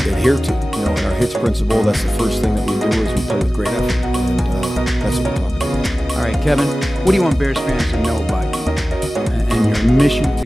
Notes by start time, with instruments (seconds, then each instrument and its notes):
Already playing: ambient pad C#4 G#4 C#5, string section D#5 D#6
0.00 fm bass D#2, ambient pad F#4, kick, closed hi-hat, tambourine, high conga
0.13 upright piano D#3 C#4 F#4 A#4 F5, ambient pad D#5, closed hi-hat, tambourine
0.24 ambient pad A#4, open hi-hat, tambourine, high woodblock
0.37 closed hi-hat, tambourine
0.48 upright piano D#3 C#4 F#4 A#4 F#5, kick, closed hi-hat, tambourine
0.61 closed hi-hat, tambourine, high conga
0.73 open hi-hat, tambourine, high woodblock
0.85 fm bass D#2, upright piano D#3 C#4 F#4 A#4 D#5, closed hi-hat, tambourine
0.97 kick, clap, closed hi-hat, tambourine
1.10 upright piano C#4 F#4 A#4 D#5, closed hi-hat, tambourine
1.21 ambient pad B3, open hi-hat, tambourine, high conga
1.34 upright piano G#2 B3 F#4 G#4 C#5, closed hi-hat, tambourine
1.41 ambient pad G#4
1.46 kick, closed hi-hat, tambourine
1.59 fm bass G#1, closed hi-hat, tambourine
1.70 upright piano G#2 B3 F#4 G#4 D#5, open hi-hat, tambourine, high woodblock
1.83 fm bass G#2, closed hi-hat, tambourine
1.94 fm bass G#1, kick, clap, closed hi-hat, tambourine, high conga
2.08 upright piano G#2 B3 F#4 G#4 F5, closed hi-hat, tambourine
2.19 open hi-hat, tambourine, high woodblock
2.32 closed hi-hat, tambourine
2.43 upright piano G#2 B3 F#4 G#4 F#5, kick, closed hi-hat, tambourine
2.57 open hi-hat, tambourine, high conga
2.68 open hi-hat, tambourine, high woodblock
2.81 upright piano G#2 B3 F#4 G#4 D#5, closed hi-hat, tambourine
2.92 kick, clap, closed hi-hat, tambourine
3.05 upright piano B2 B3 F#4 G#4 D#5, closed hi-hat, tambourine
3.17 fm bass B1, open hi-hat, tambourine, high conga
3.30 upright piano B2 B3 F#4 A#4 C#5, closed hi-hat, tambourine
3.41 fm bass B1, kick, closed hi-hat, tambourine
3.54 ambient pad A#4, closed hi-hat, tambourine
3.65 upright piano B2 B3 F#4 A#4 D#5, open hi-hat, tambourine, high woodblock
3.79 fm bass F#1, closed hi-hat, tambourine
3.89 fm bass B1, kick, clap, closed hi-hat, tambourine, high conga
4.02 upright piano B2 B3 F#4 A#4 F#5, closed hi-hat, tambourine
4.14 open hi-hat, tambourine, high woodblock
4.28 closed hi-hat, tambourine
4.38 upright piano B2 B3 F#4 A#4 G#5, kick, closed hi-hat, tambourine
4.51 closed hi-hat, tambourine, high conga
4.63 open hi-hat, tambourine, high woodblock
4.76 fm bass B1, upright piano B2 B3 F#4 A#4 D#5, closed hi-hat, tambourine
4.87 kick, clap, closed hi-hat, tambourine
5.00 upright piano B2 B3 F#4 A#4 D#5, closed hi-hat, tambourine
5.11 open hi-hat, tambourine, high conga
5.25 upright piano C#3 B3 F#4 A#4 C#5, closed hi-hat, tambourine
5.36 ambient pad C#4, kick, closed hi-hat, tambourine
5.49 fm bass C#2, closed hi-hat, tambourine
5.60 upright piano C#3 B3 F4 G#4 C#5, open hi-hat, tambourine, high woodblock
5.74 fm bass G#1, closed hi-hat, tambourine
5.84 fm bass C#2, ambient pad G#4, kick, clap, closed hi-hat, tambourine, high conga
5.98 upright piano C#3 B3 F4 G#4 D#5, closed hi-hat, tambourine
6.05 ambient pad F5
6.09 open hi-hat, tambourine, high woodblock
6.16 ambient pad B4
6.23 closed hi-hat, tambourine
6.34 upright piano C#3 B3 F4 G#4 F5, kick, closed hi-hat, tambourine
6.47 open hi-hat, tambourine, high conga
6.58 upright piano C#3 B3 F4 G#4 B4, open hi-hat, tambourine, high woodblock
6.71 closed hi-hat, tambourine
6.82 kick, clap, closed hi-hat, tambourine
6.96 upright piano C#3 B3 F4 G#4 B4, closed hi-hat, tambourine
7.07 fm bass B1, open hi-hat, tambourine, high conga
7.20 closed hi-hat, tambourine
7.31 fm bass D#2, kick, closed hi-hat, tambourine
7.44 closed hi-hat, tambourine
7.56 upright piano D#3 C#4 F#4 A#4 D#5, open hi-hat, tambourine, high woodblock
7.64 ambient pad F#4
7.69 fm bass D#1, closed hi-hat, tambourine
7.80 fm bass D#2, kick, clap, closed hi-hat, tambourine, high conga
7.93 upright piano D#3 C#4 F#4 A#4 F5, closed hi-hat, tambourine
8.04 open hi-hat, tambourine, high woodblock
8.09 ambient pad A#4 D#5
8.17 closed hi-hat, tambourine
8.29 upright piano D#3 C#4 F#4 A#4 F#5, kick, closed hi-hat, tambourine
8.42 closed hi-hat, tambourine, high conga
8.53 open hi-hat, tambourine, high woodblock
8.66 fm bass D#2, upright piano D#3 C#4 F#4 A#4 D#5, closed hi-hat, tambourine
8.77 kick, clap, closed hi-hat, tambourine
8.91 upright piano C#4 F#4 A#4 D#5, closed hi-hat, tambourine
9.02 ambient pad B3, open hi-hat, tambourine, high conga
9.15 upright piano G#2 B3 F#4 G#4 C#5, ambient pad G#4, closed hi-hat, tambourine
9.26 kick, closed hi-hat, tambourine
9.40 fm bass G#1, closed hi-hat, tambourine
9.50 upright piano G#2 B3 F#4 G#4 D#5, open hi-hat, tambourine, high woodblock
9.64 fm bass G#2, closed hi-hat, tambourine
9.75 fm bass G#1, kick, clap, closed hi-hat, tambourine, high conga
9.88 upright piano G#2 B3 F#4 G#4 F5, closed hi-hat, tambourine
10.00 open hi-hat, tambourine, high woodblock
10.12 closed hi-hat, tambourine
10.24 upright piano G#2 B3 F#4 G#4 F#5, kick, closed hi-hat, tambourine
10.37 open hi-hat, tambourine, high conga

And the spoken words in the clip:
adhere to. You know, in our hits principle, that's the first thing that we do is we play with great effort, and uh, that's what we're talking about. All right, Kevin. What do you want Bears fans to know about you and your mission to